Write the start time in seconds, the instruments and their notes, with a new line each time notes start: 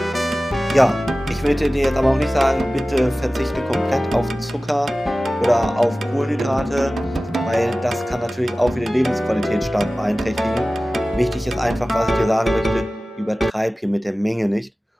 Already playing: upright bass E2, trumpet B4
0.13 grand piano B3 B4 B5, trumpet D5, high bongo, high conga
0.32 high conga, high timbale, low timbale
0.51 upright bass A1, grand piano G3 G4 G5, trumpet C#5, low bongo, high conga
0.70 low bongo, high conga, high timbale, claves
0.89 grand piano E4 E5 E6, low bongo, high conga
1.07 upright bass F1, grand piano G4 G5 G6, low bongo, low conga, high timbale, low timbale
1.27 low bongo, low conga, high timbale, claves
1.45 grand piano G3 A3 E4, high bongo, high conga, high timbale
1.64 high bongo, high conga, high timbale
1.84 grand piano C4 G4 A4 C5, high bongo, high conga, high timbale, low timbale, claves
2.02 upright bass C2, grand piano D4 D5, high conga
2.22 grand piano E4 A4 C5 E5, high bongo, high conga, high timbale
2.41 grand piano F4 A4 C5 F5, high conga, high timbale, claves
2.59 upright bass C2, high bongo, low bongo, high conga, low timbale
2.78 high bongo, high timbale
2.97 grand piano D#3 A#3 D4, high bongo, high conga, high timbale, claves
3.17 high bongo, high conga
3.35 grand piano D4 G4 A#4 D5, high bongo, high conga, high timbale, low timbale
3.50 upright bass F2, grand piano D5
3.55 grand piano D#4 A#4 C5 D#5, high conga
3.73 grand piano G3 A3 D#4 F4 A4 C5 F5, high bongo, high conga, low conga, high timbale, claves
3.92 grand piano G4 G5, high bongo, high conga, low conga
4.11 upright bass A#1, high bongo, low bongo, high conga, high timbale, low timbale
4.30 high bongo, high conga, high timbale, claves
4.49 high bongo, high conga, high timbale
4.69 high bongo, high conga, high timbale
4.88 grand piano F4 C5 D5 F5, high bongo, high conga, high timbale, low timbale, claves
5.06 upright bass F2, grand piano G3 C4 D4 G4 C5 D5 G5, high conga
5.25 grand piano A4 A5, high bongo, high conga, high timbale
5.44 grand piano A#4 F5 G5 A#5, high bongo, high conga, high timbale, claves
5.63 upright bass G#2, high bongo, low bongo, high conga, low timbale
5.83 high bongo, high conga, high timbale
6.01 grand piano A#3 B3 F#4, high bongo, high conga, high timbale, claves
6.20 high bongo, high conga
6.39 low bongo, high conga, high timbale
6.53 high conga
6.58 upright bass C#2, low bongo, high timbale
6.65 high conga
6.77 grand piano A3 B3 F4, low bongo, low timbale, claves
6.97 low bongo, low timbale
7.03 low conga
7.15 upright bass F#2, low bongo, low conga, low timbale
7.29 low conga
7.34 grand piano A4 E5 F5 A5, low bongo, low timbale, claves
7.41 low conga
7.53 grand piano G#3 A#3 F4 F#4 A#4 C#5 F#5, high bongo, high conga, high timbale
7.72 high bongo, high conga, high timbale
7.91 grand piano F4 A#4 C#5 F5, high bongo, high conga, high timbale, low timbale, claves
8.10 upright bass F#2, high conga
8.29 high bongo, high conga, high timbale
8.47 grand piano G#3 A#3 F4, high bongo, high conga, high timbale, claves
8.67 upright bass E2, high bongo, low bongo, high conga, low timbale
8.86 grand piano G#4 G#5, high bongo, high timbale
9.04 grand piano G3 D4 F#4 B4 D5 F#5, high bongo, high conga, high timbale, claves
9.24 high bongo, high conga
9.43 grand piano E4 G4 B4 E5, high bongo, high conga, high timbale, low timbale
9.62 upright bass A1, high conga
9.81 grand piano G3 B3 C#4, high bongo, high conga, low conga, high timbale, claves
10.00 high bongo, high conga
10.19 upright bass D2, high bongo, low bongo, high conga, high timbale, low timbale
10.37 grand piano A4 C#5 E5 A5, high bongo, high conga, high timbale, claves
10.56 grand piano C#3 E3 F#3 F#4 C#5 D5 F#5, high bongo, high conga, high timbale
10.75 high bongo, high conga, high timbale
10.94 grand piano E4 A4 C#5 E5, high bongo, high conga, high timbale, low timbale, claves
11.13 upright bass A1, high conga
11.32 high bongo, high conga, high timbale
11.51 grand piano E3 F#3 C#4, high bongo, high conga, high timbale, claves
11.70 upright bass A1, high bongo, low bongo, high conga, low timbale
11.89 grand piano E5 A5 C#6 E6, high bongo, high conga, high timbale
12.08 upright bass A1, grand piano G4 A4 C#5, high bongo, high conga, high timbale, claves
12.46 upright bass A1, grand piano G4 A4 C#5, high bongo, high conga, high timbale, claves
12.65 upright bass A1, grand piano G4 A4 C#5, high bongo, high conga, high timbale, claves
13.41 upright bass A1, grand piano G4 A4 C#5, high bongo, high conga, high timbale, claves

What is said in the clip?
Ja, ich möchte dir jetzt aber auch nicht sagen, bitte verzichte komplett auf Zucker oder auf Kohlenhydrate, weil das kann natürlich auch wieder Lebensqualität stark beeinträchtigen. Wichtig ist einfach, was ich dir sagen möchte, übertreib hier mit der Menge nicht